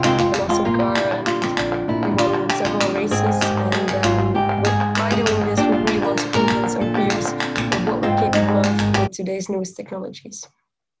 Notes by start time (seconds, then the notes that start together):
Already playing: C2
0.03 C3 D#3 G#3 C4 F4, clap
0.19 F1 G#3 C4 F4, clap
0.34 F1, muted nylon-string guitar stroke, clap
0.42 F1
0.49 G#3 C4 F4
0.65 A#1 A#2 A#3 F4
0.80 clap
0.88 A#1
0.96 D3 E4, clap
1.04 A#2
1.12 clap
1.26 F4, clap
1.42 A#1 F2 C4, clap
1.57 A#1 D4, clap
1.72 clap
1.88 A#1 A#2 E4
2.03 clap
2.11 A#1
2.19 D3 F4, clap
2.26 A#2
2.34 clap
2.49 G4, clap
2.64 A#1 F2 F4, clap
2.80 A1 C4, clap
2.96 clap
3.11 G#1 G#2 C4 G#4
3.34 G#1
3.42 D#3 G4, clap
3.50 G#2
3.57 clap
3.72 G#4, clap
3.88 G#1 G#2, clap
4.04 G#1 F4, clap
4.19 clap
4.34 G#1 G#2 G4
4.50 clap
4.57 G#1
4.65 G#3 G#4, clap
4.73 G#2
4.81 clap
4.96 B4, clap
5.11 F1 D#3 G#4, clap
5.27 G1 G2, clap
5.42 G#1 G#2, clap
5.57 A#1 A#2 D4 G4
5.73 F4
5.80 A#1
5.87 D3 A4, clap
5.96 A#2
6.03 A#4, clap
6.18 C5, clap
6.34 A#1 A#2 A#4, clap
6.49 A#1, clap
6.64 clap
6.80 A#1 A#2 A4
6.95 G4, clap
7.03 A#1
7.11 D3 F4, clap
7.19 A#2
7.26 C4, clap
7.41 C4, clap
7.56 A#1 A#2 C4, clap
7.72 A#1, clap
7.87 clap
8.03 G#1 G#2 C4 F4
8.18 C4, clap
8.26 G#1
8.33 G#3 D#4, clap
8.41 G#2
8.48 clap
8.64 F4, clap
8.79 G#1 D#3 D#4, clap
8.94 G#1 G4, clap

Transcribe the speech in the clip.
an awesome car and we won several races. And um, with, by doing this, we really want to convince our peers of what we're capable of with today's newest technologies